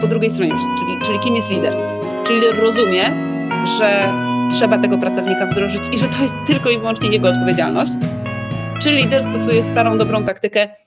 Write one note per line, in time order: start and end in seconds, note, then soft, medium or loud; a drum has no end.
0.00 0.49 E2 medium
0.00 0.53 E5 medium
0.51 0.99 F#2 medium
0.51 1.01 B4 medium
1.01 1.96 G#2 medium
1.01 2.30 C5 medium
1.51 1.75 F#3 medium
1.51 1.76 C4 medium
1.51 1.76 D#4 medium
1.51 1.75 G#4 medium
1.76 2.01 D#4 soft
1.76 2.00 G#4 soft
2.01 2.49 F#3 soft
2.01 2.49 C4 soft
2.01 2.50 D#4 soft
2.01 2.50 G#4 medium
2.26 2.51 D#5 medium
2.51 3.46 F#2 medium
2.51 2.75 E5 medium
2.76 3.53 E5 loud
3.01 3.48 E3 medium
3.01 3.49 A#3 soft
3.01 3.49 C#4 medium
3.01 3.49 F#4 medium
3.50 3.98 E3 soft
3.50 3.99 A#3 medium
3.50 3.99 C#4 medium
3.50 3.99 F#4 medium
3.50 4.03 A#4 medium
4.01 4.96 B2 medium
4.01 5.30 B4 medium
4.50 4.98 F#3 soft
4.50 4.99 B3 medium
4.50 4.99 D#4 medium
4.50 4.99 F#4 medium
5.01 5.48 F#3 medium
5.01 5.49 B3 medium
5.01 5.49 D#4 medium
5.01 5.49 F#4 medium
5.27 5.50 F#5 medium
5.51 5.96 E2 medium
5.51 6.01 E2 medium
5.51 5.77 E5 loud
5.51 kick medium
5.51 ride soft
5.77 6.02 C#5 medium
6.01 6.44 D#2 medium
6.01 6.49 G#2 medium
6.01 6.48 B4 medium
6.01 snare medium
6.01 ride medium
6.51 6.94 C#2 medium
6.51 6.99 A2 medium
6.51 6.98 C#5 medium
6.51 snare medium
6.51 ride medium
7.01 7.46 B1 medium
7.01 7.96 B2 medium
7.01 7.08 D#5 medium
7.01 kick medium
7.01 ride medium
7.26 7.73 F#5 medium
7.51 7.94 C#2 medium
7.51 7.99 F#2 medium
7.51 snare medium
7.51 ride medium
8.01 8.44 B1 medium
8.01 8.49 G#2 medium
8.01 snare medium
8.01 ride medium
8.26 8.75 C#5 medium
8.26 ride medium
8.51 8.95 A1 medium
8.51 9.46 A2 medium
8.51 kick medium
8.51 ride medium
8.76 9.00 E5 medium
9.01 9.44 G#1 medium
9.01 9.48 E3 medium
9.01 9.49 A3 medium
9.01 9.49 C#4 medium
9.01 9.49 E4 medium
9.01 9.25 E5 loud
9.01 snare medium
9.01 ride medium
9.26 9.76 C#5 medium
9.51 9.94 A1 medium
9.51 9.99 E3 medium
9.51 9.99 A3 medium
9.51 9.99 C#4 medium
9.51 10.00 E4 medium
9.51 snare medium
9.51 ride medium
9.76 10.28 D#5 medium
10.01 10.28 B1 medium
10.01 10.28 B2 medium
10.01 kick medium
10.01 ride soft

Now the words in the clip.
po drugiej stronie, czyli, czyli kim jest lider. Czyli lider rozumie, że trzeba tego pracownika wdrożyć i że to jest tylko i wyłącznie jego odpowiedzialność. Czy lider stosuje starą, dobrą taktykę